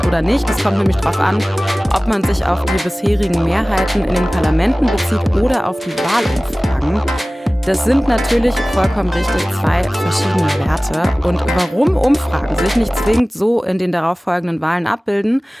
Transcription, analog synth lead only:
X:1
M:4/4
L:1/16
Q:"Swing 16ths" 1/4=109
K:Dm
V:1 name="Analog synth lead"
z6 z A A z2 G G z3 | z16 | z16 | z12 z2 d2 |
z2 c c z4 A4 z4 | z16 |]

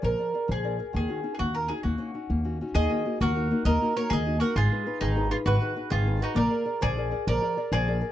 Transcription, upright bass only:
X:1
M:6/8
L:1/8
Q:3/8=133
K:Ebm
V:1 name="Upright bass" clef=bass
B,,, z2 B,,,3 | E,, z2 E,,3 | E,, z2 E,,3 | E,, z2 E,,3 |
E,, z2 E,,3 | A,,, z2 A,,,3 | A,,, z2 A,,,3 | B,,, z2 B,,,3 |
B,,, z2 B,,,3 |]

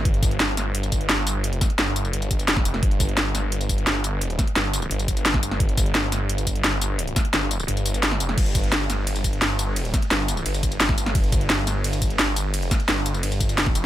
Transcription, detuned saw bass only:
X:1
M:4/4
L:1/8
Q:1/4=173
K:Fmix
V:1 name="Detuned saw bass" clef=bass
G,,,3 G,,,3 G,,,2- | G,,, z G,,,2 G,,,3 F,,, | G,,,3 G,,,3 G,,,2- | G,,, z G,,,2 G,,,4 |
G,,,3 G,,,3 G,,,2- | G,,, z G,,,2 G,,,3 F,,, | G,,,3 G,,,3 G,,,2- | G,,, z G,,,2 G,,,4 |
G,,,3 G,,,3 G,,,2- | G,,, z G,,,2 G,,,3 F,,, |]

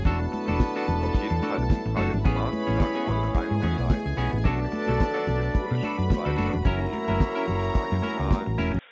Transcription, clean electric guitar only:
X:1
M:4/4
L:1/16
Q:"Swing 16ths" 1/4=109
K:Bdor
V:1 name="Clean electric guitar"
[DFA] z2 [DFA] z [DFA] z4 [DFA] z3 [DFA] z | [B,CG] z2 [B,CG] z [B,CG] z4 [B,CG] z3 [B,CG] z | [DFA] z2 [DFA] z [DFA] z4 [DFA] z2 [DFA] [DFA] z | [CE^A] z2 [CEA] z [CEA] z4 [CEA] z3 [CEA] z |]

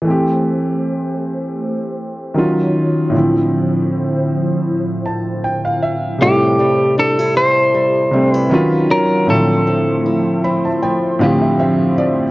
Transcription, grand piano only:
X:1
M:4/4
L:1/16
Q:"Swing 16ths" 1/4=78
K:Am
V:1 name="Grand piano"
z16 | z8 z2 a2 g f e2 | z16 | z6 b a g2 f e e2 d2 |]
V:2 name="Grand piano" clef=bass
[E,A,CG]12 [^D,^F,^C^E]4 | [A,,D,F,CE]16 | [C,G,A,^DE]8 z2 [C,G,A,C]2 [^D,^F,^C^E]4 | [A,,D,F,CE]8 z2 [A,,D,F,CG]6 |]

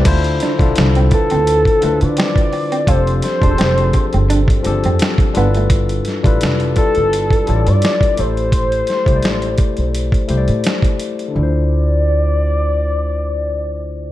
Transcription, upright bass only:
X:1
M:4/4
L:1/16
Q:"Swing 16ths" 1/4=85
K:Ddor
V:1 name="Upright bass" clef=bass
D,,2 z B,,, C,,2 z D,,2 z D,, D, z4 | F,,,2 z E,,, F,,,2 z G,,,2 z G,,, F,, z2 G,,,2- | G,,,2 z A,,, F,,,2 z G,,,2 z A,,, G,, z2 A,,,2- | A,,,2 z C,, A,,,2 z B,,,2 z C,, A,, z4 |
D,,16 |]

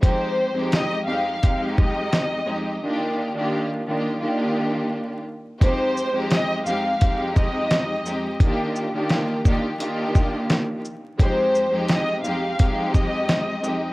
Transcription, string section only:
X:1
M:4/4
L:1/16
Q:"Swing 16ths" 1/4=86
K:Fdor
V:1 name="String section"
[F,,A,CEG]3 [F,,A,CEG]3 [F,,A,CEG]2 [F,,A,CEG]6 [F,,A,CEG]2 | [E,B,DFG]3 [E,B,DFG]3 [E,B,DFG]2 [E,B,DFG]6 z2 | [F,,A,CEG]3 [F,,A,CEG]3 [F,,A,CEG]2 [F,,A,CEG]6 [F,,A,CEG]2 | [E,B,DFG]3 [E,B,DFG]3 [E,B,DFG]2 [E,B,DFG]6 z2 |
[F,,A,CEG]3 [F,,A,CEG]3 [F,,A,CEG]2 [F,,A,CEG]6 [F,,A,CEG]2 |]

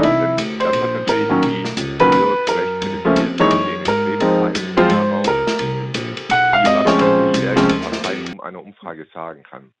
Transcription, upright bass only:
X:1
M:4/4
L:1/8
Q:"Swing" 1/4=172
K:Bbm
V:1 name="Upright bass" clef=bass
C,,2 =D,,2 B,,,2 =A,,,2 | =B,,,2 ^C,,2 ^D,, z ^F,,2 | (3=G,, F,, D,, F,,2 _G,,2 A,,2 | F,,2 G,,2 A,,2 D,, z |
C,,2 B,,, z =B,,,2 A,,, z | B,,,2 C,,2 E,,2 F,,2 |]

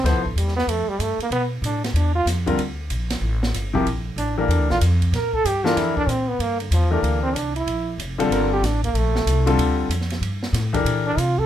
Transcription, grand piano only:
X:1
M:4/4
L:1/8
Q:"Swing" 1/4=189
K:Gmix
V:1 name="Grand piano"
[F,B,EAc] z6 z | z6 z [D,G,CF_B] | [K:Gdor] z6 z [C,F,B,EG] | z3 [E,DGAB]3 z2 |
z3 [E,DGAB]3 z2 | z3 [E,DGAB]3 z2 | z3 [D,G,CFA]3 z2 | z3 [D,G,CFA]3 z2 |
z3 [E,DGAB]3 z2 |]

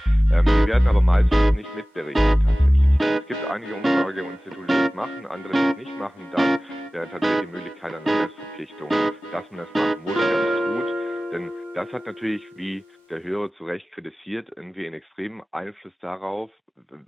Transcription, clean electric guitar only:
X:1
M:4/4
L:1/8
Q:"Swing 16ths" 1/4=71
K:Bbphr
V:1 name="Clean electric guitar"
z [EAc] z [EAc] z [EAc] z [EAc] | z [DFB] z [DFB] z [DFB] z [DFB] | z [EAc] z [EAc] z [EAc] z [EAc] | [FBd]8 |]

